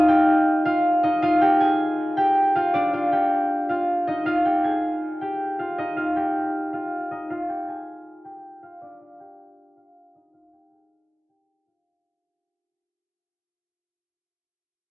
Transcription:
0.00 1.04 D#4 medium
0.00 0.66 F4 medium
0.00 1.03 D#5 loud
0.00 0.65 F5 medium
0.08 1.42 G4 medium
0.08 1.41 G5 medium
0.65 1.23 F4 medium
0.65 1.22 F5 medium
1.03 2.80 D#4 medium
1.03 2.80 D#5 medium
1.22 2.56 F4 medium
1.22 2.55 F5 loud
1.41 1.66 G4 medium
1.41 1.66 G5 medium
1.60 2.23 G#4 medium
1.60 2.23 G#5 medium
2.17 3.12 G4 medium
2.17 3.12 G5 medium
2.55 2.94 F4 medium
2.55 2.93 F5 medium
2.74 4.13 D4 medium
2.74 4.13 D5 loud
2.93 3.69 F4 medium
2.93 3.69 F5 medium
3.12 4.45 G4 medium
3.12 4.45 G5 medium
3.69 4.26 F4 medium
3.69 4.25 F5 medium
4.07 5.79 D#4 medium
4.07 5.78 D#5 medium
4.26 5.59 F4 medium
4.26 5.59 F5 loud
4.45 4.70 G4 medium
4.45 4.70 G5 medium
4.64 5.27 G#4 medium
4.64 5.27 G#5 medium
5.21 6.16 G4 medium
5.21 6.15 G5 medium
5.59 5.97 F4 medium
5.59 5.96 F5 medium
5.78 7.11 D#4 medium
5.78 7.11 D#5 loud
5.97 6.73 F4 medium
5.97 6.72 F5 medium
6.16 7.49 G4 medium
6.16 7.49 G5 medium
6.73 7.31 F4 medium
6.73 7.30 F5 medium
7.11 8.88 D#4 medium
7.11 8.88 D#5 medium
7.30 8.63 F4 medium
7.30 8.62 F5 loud
7.49 7.74 G4 medium
7.49 7.74 G5 medium
7.68 8.31 G#4 medium
7.68 8.31 G#5 medium
8.25 9.20 G4 medium
8.25 9.19 G5 medium
8.63 9.01 F4 medium
8.63 9.00 F5 medium
8.82 10.21 D4 medium
8.82 10.21 D5 loud
9.02 9.77 F4 medium
9.20 10.53 G4 medium
9.20 10.52 G5 medium
9.77 10.34 F4 medium
9.77 10.33 F5 medium
10.15 12.86 D#4 medium
10.15 11.93 D#5 medium
10.33 11.67 F4 medium
10.33 11.66 F5 loud
10.53 10.78 G4 medium
10.53 10.77 G5 medium
10.71 11.35 G#4 medium
10.71 11.35 G#5 medium
11.29 13.65 G4 medium
11.29 12.84 G5 medium
11.67 14.20 F4 medium
11.67 13.33 F5 medium

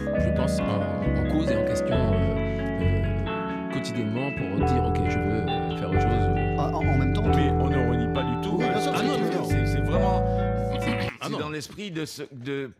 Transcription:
0.00 0.13 C#2 medium
0.00 0.57 C#3 medium
0.00 0.35 G#3 medium
0.00 1.89 G#3 medium
0.00 0.14 B3 medium
0.00 1.04 B3 soft
0.00 1.05 D#4 medium
0.00 0.57 F4 medium
0.00 0.11 G#4 medium
0.07 0.14 D5 medium
0.13 1.45 F#3 medium
0.13 1.01 B3 medium
0.13 1.52 D#5 medium
0.18 0.57 D#2 medium
0.36 0.80 G#3 medium
0.58 2.01 C#3 medium
0.58 2.01 F4 medium
0.62 muted fingered electric bass stroke soft
0.81 1.24 G#3 medium
1.02 1.96 C#2 medium
1.02 1.46 B3 medium
1.02 1.45 B3 soft
1.02 1.46 D#4 medium
1.02 1.45 F4 medium
1.25 1.68 G#3 medium
1.47 2.01 B3 medium
1.47 1.70 F4 medium
1.47 1.68 C#5 loud
1.70 1.91 G#3 medium
1.91 2.79 F#1 loud
1.91 3.23 E3 medium
1.91 3.26 F#3 medium
1.91 3.23 A3 soft
1.91 3.23 C#4 medium
1.91 3.27 A4 medium
1.91 3.67 A4 medium
1.91 3.66 E5 medium
2.13 2.58 C#4 medium
2.37 2.81 E4 medium
2.59 3.03 C#4 medium
2.81 3.23 F#1 medium
2.81 3.70 E4 medium
3.04 3.48 C#4 medium
3.26 5.51 F#3 medium
3.26 5.47 A4 medium
3.49 3.93 C#4 medium
3.71 4.16 E4 medium
3.94 4.36 C#4 medium
4.17 5.08 E4 medium
4.37 4.68 C#4 medium
4.58 5.90 E1 loud
4.58 5.63 E3 medium
4.58 7.25 E3 medium
4.58 5.64 D4 medium
4.58 5.64 G4 medium
4.58 5.65 A4 medium
4.63 5.65 F#5 loud
5.05 5.91 D4 medium
5.48 5.71 G4 medium
5.71 8.14 A4 medium
5.91 6.79 F#1 loud
5.91 6.96 E3 medium
5.91 6.80 D4 medium
5.91 6.97 D4 medium
5.91 6.98 G4 medium
5.95 6.98 A4 medium
5.95 6.99 F#5 loud
6.36 9.05 G4 medium
6.81 7.23 F#1 loud
6.81 7.70 D4 medium
7.24 9.45 E1 loud
7.24 8.29 E3 medium
7.24 10.76 E3 loud
7.24 8.30 D4 medium
7.24 8.31 G4 medium
7.24 8.31 A4 medium
7.30 8.32 F#5 loud
7.71 8.59 D4 medium
8.16 10.41 A4 medium
8.59 9.63 E3 loud
8.59 9.64 D4 medium
8.59 9.49 D4 medium
8.59 9.64 G4 medium
8.59 9.65 A4 medium
8.64 9.66 F#5 medium
9.05 10.81 G4 medium
9.50 9.90 G1 loud
9.50 10.03 D4 medium
9.91 10.96 A2 loud
9.91 11.09 A2 medium
9.91 10.97 G3 medium
9.91 10.97 B4 medium
9.91 10.98 C#5 medium
9.95 11.09 A1 loud
9.95 10.01 E5 medium
10.03 11.02 F#5 loud
10.38 11.09 G3 medium
10.82 11.05 E4 medium
11.05 11.09 F#4 medium

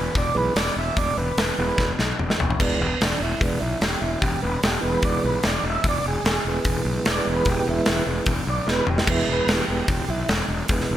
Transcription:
0.00 0.15 B4 medium
0.15 0.28 E1 medium
0.15 0.37 D5 medium
0.15 kick loud
0.15 open hi-hat medium
0.34 0.48 B1 medium
0.34 0.53 E3 soft
0.34 0.54 G#3 soft
0.34 0.53 B3 medium
0.34 0.57 B4 medium
0.56 0.68 E1 medium
0.56 0.76 D5 medium
0.56 snare medium
0.56 open hi-hat medium
0.76 0.89 E1 loud
0.76 0.98 E5 medium
0.97 1.09 E1 medium
0.97 1.17 D5 loud
0.97 kick loud
0.97 open hi-hat medium
1.17 1.30 E1 loud
1.17 1.93 B4 loud
1.37 1.50 E1 medium
1.37 snare loud
1.37 open hi-hat medium
1.58 1.71 E1 medium
1.58 1.85 E3 soft
1.58 1.86 G#3 medium
1.58 1.86 B3 medium
1.78 1.91 E1 medium
1.78 kick loud
1.78 snare medium
1.99 2.11 B1 medium
1.99 snare medium
2.19 2.32 E1 medium
2.19 mid tom medium
2.30 snare medium
2.40 2.52 E1 medium
2.40 floor tom medium
2.50 floor tom loud
2.59 2.72 E1 loud
2.59 2.86 E3 medium
2.59 2.87 G#3 medium
2.59 2.82 B3 medium
2.59 2.80 D4 medium
2.59 kick loud
2.59 crash loud
2.81 2.93 E1 loud
2.81 3.02 B3 medium
3.00 3.13 E1 medium
3.00 3.22 D4 medium
3.00 snare loud
3.00 open hi-hat medium
3.20 3.33 E1 medium
3.20 3.42 E4 medium
3.40 3.53 E1 medium
3.40 3.59 E3 medium
3.40 3.59 G#3 soft
3.40 3.60 B3 medium
3.40 kick loud
3.40 open hi-hat medium
3.44 3.62 D4 medium
3.60 3.74 B1 medium
3.60 3.80 E4 medium
3.81 3.93 E1 medium
3.81 4.02 G4 medium
3.81 snare loud
3.81 open hi-hat medium
4.01 4.14 E1 medium
4.01 4.21 E4 medium
4.20 4.35 E1 medium
4.20 4.41 G4 loud
4.20 kick loud
4.20 open hi-hat medium
4.42 4.55 E1 loud
4.42 4.62 B4 medium
4.63 4.75 E1 medium
4.63 4.83 G4 medium
4.63 snare loud
4.63 open hi-hat medium
4.80 4.95 E1 medium
4.80 5.39 E3 medium
4.80 5.40 G#3 soft
4.80 5.40 B3 medium
4.80 5.03 B4 medium
5.02 5.15 E1 medium
5.02 5.24 D5 medium
5.02 kick loud
5.02 open hi-hat medium
5.24 5.36 B1 medium
5.24 5.45 B4 medium
5.43 5.56 E1 medium
5.43 snare loud
5.43 open hi-hat medium
5.48 5.65 D5 medium
5.63 5.76 E1 loud
5.70 5.87 E5 medium
5.84 5.97 E1 loud
5.84 kick loud
5.84 open hi-hat medium
5.88 6.06 D5 loud
6.04 6.16 E1 medium
6.08 6.81 G#4 loud
6.24 6.36 E1 medium
6.24 snare loud
6.24 open hi-hat medium
6.45 6.57 E1 medium
6.45 8.04 E3 medium
6.45 8.04 G#3 soft
6.45 7.68 B3 medium
6.65 6.77 E1 medium
6.65 kick loud
6.65 open hi-hat medium
6.85 6.97 B1 medium
7.05 7.18 E1 medium
7.05 7.07 C#5 medium
7.05 snare loud
7.05 open hi-hat medium
7.11 7.28 D5 medium
7.27 7.39 E1 medium
7.33 7.49 B4 loud
7.45 7.58 E1 loud
7.45 kick loud
7.45 open hi-hat medium
7.51 7.68 G4 loud
7.67 7.79 E1 medium
7.67 8.05 B3 medium
7.67 8.08 E4 loud
7.86 7.99 E1 medium
7.86 snare loud
7.86 open hi-hat medium
8.06 8.19 E1 medium
8.06 8.33 E3 medium
8.06 8.34 G#3 soft
8.06 8.34 B3 medium
8.26 8.39 E1 medium
8.26 kick loud
8.26 open hi-hat medium
8.47 8.59 B1 medium
8.47 8.68 D5 loud
8.67 8.79 E1 medium
8.67 8.86 E3 soft
8.67 8.86 G#3 soft
8.67 8.87 B3 medium
8.67 8.69 A#4 medium
8.67 snare medium
8.72 8.90 B4 loud
8.87 9.00 E1 medium
8.87 9.08 G4 medium
8.87 mid tom medium
8.98 snare medium
9.07 9.20 E1 medium
9.07 9.66 E3 medium
9.07 9.66 G#3 medium
9.07 9.67 B3 medium
9.07 kick loud
9.07 crash loud
9.11 9.29 E4 loud
9.19 snare soft
9.27 9.40 E1 medium
9.33 9.50 B4 medium
9.47 9.60 E1 medium
9.47 snare loud
9.47 open hi-hat medium
9.53 10.10 G4 medium
9.68 9.80 E1 medium
9.68 9.87 E3 soft
9.68 9.87 G#3 soft
9.68 9.88 B3 medium
9.88 10.00 E1 medium
9.88 kick loud
9.88 open hi-hat medium
10.08 10.21 B1 medium
10.08 10.29 E4 loud
10.29 10.41 E1 medium
10.29 snare medium
10.29 open hi-hat medium
10.48 10.61 E1 loud
10.68 10.82 E1 loud
10.68 10.96 E3 medium
10.68 10.96 G#3 medium
10.68 10.96 B3 medium
10.68 kick loud
10.68 open hi-hat medium
10.80 snare soft
10.91 10.96 E1 medium

